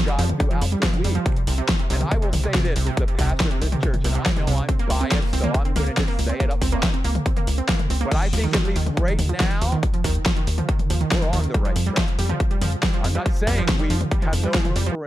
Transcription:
0.08 G3, closed hi-hat
0.19 F2 F3, open hi-hat
0.29 closed hi-hat, mid tom
0.40 G3, kick, closed hi-hat
0.51 F3, closed hi-hat, mid tom
0.61 F2, open hi-hat
0.72 G3
0.83 F3, kick, snare, closed hi-hat
0.94 closed hi-hat, mid tom
1.04 F2 G3, open hi-hat
1.15 F3, closed hi-hat
1.26 C3, kick, closed hi-hat
1.36 closed hi-hat
1.47 C2 C3, open hi-hat
1.58 C3, closed hi-hat
1.69 kick, snare, closed hi-hat
1.79 C3, closed hi-hat
1.90 C2 C3, open hi-hat
2.01 closed hi-hat, mid tom
2.11 C3, kick, closed hi-hat
2.22 C3, closed hi-hat
2.33 C2, open hi-hat, mid tom
2.44 C3, closed hi-hat
2.54 C3, kick, snare, closed hi-hat
2.65 closed hi-hat
2.76 C2 C3, open hi-hat
2.87 C3, closed hi-hat
2.97 kick, closed hi-hat
3.08 C3, closed hi-hat
3.19 C2 C3, kick, open hi-hat
3.29 closed hi-hat
3.40 C3, kick, snare, closed hi-hat
3.51 C3, closed hi-hat
3.62 C2, open hi-hat
3.72 C3, closed hi-hat, mid tom
3.83 C3, kick, closed hi-hat
3.94 closed hi-hat, mid tom
4.04 C2 C3, open hi-hat
4.15 C3, closed hi-hat
4.26 kick, snare, closed hi-hat
4.37 C3, closed hi-hat, mid tom
4.47 C2 C3, open hi-hat
4.58 closed hi-hat
4.69 C4, kick, closed hi-hat
4.79 A#3, closed hi-hat
4.90 C#2, open hi-hat
5.01 C4, closed hi-hat
5.11 A#3, kick, snare, closed hi-hat
5.22 closed hi-hat
5.33 C#2 C4, open hi-hat
5.44 A#3, mid tom
5.54 kick, closed hi-hat
5.65 C4, closed hi-hat
5.76 C#2 A#3, open hi-hat, mid tom
5.87 closed hi-hat
5.97 C4, kick, snare, closed hi-hat
6.08 A#3, closed hi-hat
6.19 C#2, open hi-hat
6.29 C4, closed hi-hat
6.40 A#3, kick, closed hi-hat
6.51 closed hi-hat
6.62 C#2 C4, kick, open hi-hat
6.72 A#3, closed hi-hat
6.83 kick, snare, closed hi-hat
6.94 C4, closed hi-hat
7.04 C#2 A#3, open hi-hat
7.15 closed hi-hat, mid tom
7.26 C4, kick, closed hi-hat
7.37 A#3, closed hi-hat, mid tom
7.47 C#2, open hi-hat
7.58 C4, closed hi-hat
7.69 A#3, kick, snare, closed hi-hat
7.79 closed hi-hat, mid tom
7.90 C#2 C4, open hi-hat
8.01 A#3, closed hi-hat
8.11 D#3, kick, closed hi-hat, crash
8.22 closed hi-hat
8.33 D#2 F3, open hi-hat
8.44 D#3, closed hi-hat
8.54 kick, snare, closed hi-hat
8.65 F3, closed hi-hat
8.76 D#2 D#3, open hi-hat
8.87 closed hi-hat, mid tom
8.97 F3, kick, closed hi-hat
9.08 D#3, closed hi-hat
9.19 D#2, open hi-hat, mid tom
9.29 F3, closed hi-hat
9.40 D#3, kick, snare, closed hi-hat
9.51 closed hi-hat
9.61 D#2 F3, open hi-hat
9.72 D#3, closed hi-hat
9.83 kick, closed hi-hat
9.94 F3, closed hi-hat
10.04 D#2 D#3, kick, open hi-hat
10.26 F3, kick, snare, closed hi-hat
10.36 D#3, closed hi-hat
10.47 D#2, open hi-hat
10.58 F3, closed hi-hat, mid tom
10.69 D#3, kick, closed hi-hat
10.79 closed hi-hat, mid tom
10.90 D#2 F3, open hi-hat
11.01 D#3, closed hi-hat
11.11 kick, snare, closed hi-hat
11.22 F3, closed hi-hat, mid tom
11.33 D#2 D#3, open hi-hat
11.44 closed hi-hat
11.54 G3, kick, closed hi-hat
11.65 F3, closed hi-hat
11.76 F2, open hi-hat
11.87 G3, closed hi-hat
11.97 F3, kick, snare, closed hi-hat
12.08 closed hi-hat
12.19 F2 G3, open hi-hat
12.29 F3, closed hi-hat, mid tom
12.40 kick, closed hi-hat
12.51 G3, closed hi-hat
12.61 F2 F3, open hi-hat, mid tom
12.72 closed hi-hat
12.83 G3, kick, snare, closed hi-hat
12.94 F3, closed hi-hat
13.04 F2, open hi-hat
13.15 G3, closed hi-hat
13.26 F3, kick, closed hi-hat
13.36 closed hi-hat
13.47 F2 G3, kick, open hi-hat
13.58 F3, closed hi-hat
13.69 kick, snare, closed hi-hat
13.79 G3, closed hi-hat
13.90 F2 F3, open hi-hat
14.01 closed hi-hat, mid tom
14.11 G3, kick, closed hi-hat
14.22 F3, closed hi-hat, mid tom
14.33 F2, open hi-hat
14.44 G3, closed hi-hat
14.54 F3, kick, snare, closed hi-hat
14.65 closed hi-hat, mid tom
14.76 F2 G3, open hi-hat
14.86 F3, closed hi-hat

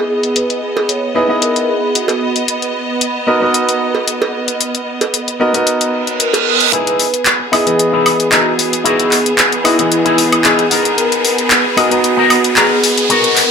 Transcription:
Already playing: B3 D#4 E4 G#4 D#5
0.23 closed hi-hat
0.35 B4, closed hi-hat
0.50 closed hi-hat
0.62 G#4
0.77 cowbell
0.88 C#5, closed hi-hat
1.15 B3 D#4 E4 G#4 B4 D#5
1.28 B3 D#4 E4 G#4 D#5
1.42 A#4, closed hi-hat
1.56 closed hi-hat
1.69 G#4
1.95 F#4, closed hi-hat
2.08 closed hi-hat, cowbell
2.36 closed hi-hat
2.48 closed hi-hat
2.62 closed hi-hat
3.01 closed hi-hat
3.27 B3 D#4 F#4 A#4 D#5
3.40 B3 D#4 F#4 A#4 D#5
3.54 closed hi-hat
3.69 closed hi-hat
3.95 cowbell
4.08 closed hi-hat
4.22 cowbell
4.48 closed hi-hat
4.61 closed hi-hat
4.75 closed hi-hat
5.01 closed hi-hat, cowbell
5.14 closed hi-hat
5.28 closed hi-hat
5.40 B3 D#4 F#4 A#4 D#5
5.53 B3 D#4 F#4 A#4 D#5, closed hi-hat
5.67 closed hi-hat, reverse cymbal
5.81 closed hi-hat
6.07 closed hi-hat
6.19 A#4, closed hi-hat
6.34 closed hi-hat, cowbell
6.60 closed hi-hat
6.72 B3 D#4 E4 G#4 B4, closed hi-hat, riser
6.87 closed hi-hat
7.00 open hi-hat
7.14 closed hi-hat
7.26 clap, closed hi-hat
7.39 muted clean electric guitar stroke
7.52 B3 D#4 E4 G#4 D#5, open hi-hat, high woodblock
7.65 E3 B3 G#4 D#5, closed hi-hat
7.79 closed hi-hat
7.92 D#4 E4 B4
8.06 open hi-hat, high woodblock
8.20 closed hi-hat
8.31 D#4 E4 F#4 A#4, clap, closed hi-hat
8.59 open hi-hat
8.72 muted clean electric guitar stroke, closed hi-hat
8.84 D#4 E4 F#4 G#4, closed hi-hat
9.00 closed hi-hat
9.12 clap, open hi-hat
9.26 closed hi-hat
9.38 clap, closed hi-hat
9.52 muted clean electric guitar stroke, closed hi-hat
9.64 B3 D#4 E4 F#4 G#4 D#5, open hi-hat, high woodblock
9.78 E3 B3 G#4 D#5, closed hi-hat
9.92 closed hi-hat
10.05 D#4 E4 G#4, closed hi-hat
10.18 open hi-hat
10.32 closed hi-hat, high woodblock
10.44 D#4 E4 G#4, clap, closed hi-hat
10.59 closed hi-hat
10.70 B3 D#4 A#4, open hi-hat
10.85 closed hi-hat
10.98 A#4, closed hi-hat
11.12 closed hi-hat
11.25 open hi-hat
11.38 closed hi-hat
11.50 clap, closed hi-hat
11.64 muted clean electric guitar stroke
11.77 B3 D#4 F#4 G#4 A#4 D#5, open hi-hat, high woodblock
11.90 B3 D#4 F#4 D#5 A#5, closed hi-hat
12.04 closed hi-hat
12.17 B3 D#4 A#4
12.30 open hi-hat, high woodblock
12.44 closed hi-hat
12.56 B3 D#4 G#4 A#4, clap, closed hi-hat
12.84 open hi-hat
12.97 muted clean electric guitar stroke, closed hi-hat
13.09 B3 D#4 F#4 A#4, closed hi-hat
13.24 closed hi-hat
13.36 clap, open hi-hat

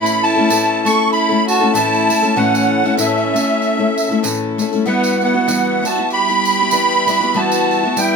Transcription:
Already playing: A2 E3 A3 C#4 E4 A4 B5
0.06 tambourine
0.23 E4 A5, tambourine
0.36 A3 C#4 E4 A4
0.49 A2 E3 A3 C#4 E4 A4, tambourine
0.85 A3 C#4 E4 A4 C#6, tambourine
1.13 E4 B5, tambourine
1.29 A3 C#4 E4 A4
1.47 F#4 A5, tambourine
1.60 A3 C#4 E4 A4
1.73 A2 E3 A3 C#4 E4 A4 A5, tambourine
1.93 tambourine
2.09 A3 C#4 E4 A4, tambourine
2.22 A3 C#4 E4 A4, tambourine
2.36 A2 E3 A3 C#4 E4 A4 F#5, tambourine
2.55 tambourine
2.84 A3 C#4 E4 A4, tambourine
2.97 A2 E3 A3 C#4 E4 A4 E5, tambourine
3.18 tambourine
3.34 A3 C#4 E4 A4, tambourine
3.49 tambourine
3.62 tambourine
3.77 A3 C#4 E4 A4
3.98 tambourine
4.09 A3 C#4 E4 A4
4.23 A2 E3 A3 C#4 E4 A4, tambourine
4.58 A3 C#4 E4 A4, tambourine
4.72 A3 C#4 E4 A4, tambourine
4.85 E3 G3 B3 E4 F#4 E5 F#5, tambourine
5.04 tambourine
5.21 B3 F#5, tambourine
5.34 B3 E4 F#4
5.48 E3 G3 B3 E4 F#4, tambourine
5.83 G3 B3 E4 F#4 A5, tambourine
5.96 B3 E4 F#4
6.10 G4 B5, tambourine
6.28 B3 E4, tambourine
6.45 tambourine
6.58 B3 E4 F#4
6.71 E3 G3 B3 E4, tambourine
6.90 tambourine
7.07 G3 B3 E4 F#4, tambourine
7.20 B3 E4 F#4, tambourine
7.34 E3 G3 B3 E4 F#4 A5, tambourine
7.52 tambourine
7.71 tambourine
7.83 B3 E4 F#4
7.96 E3 G3 B3 E4 G5, tambourine

